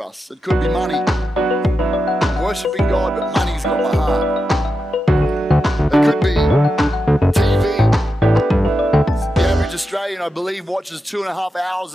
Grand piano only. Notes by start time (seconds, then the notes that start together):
0.50 F#3 B3 D4 F#4
1.36 F#3 B3 D4 F#4
1.79 F#3 B3 D4 E4
2.79 G3 B3 D4 E4
3.64 G3 B3 D4 E4
4.07 G3 B3 D4 E4
5.07 F#3 A3 D4 F#4
5.93 F#3 A3 D4 F#4
6.36 F#3 A3 D4 A4
7.36 A3 B3 D4 G4
8.22 A3 B3 D4 G4
8.64 A3 B3 D4 E4
9.36 B3 D4 E4 G4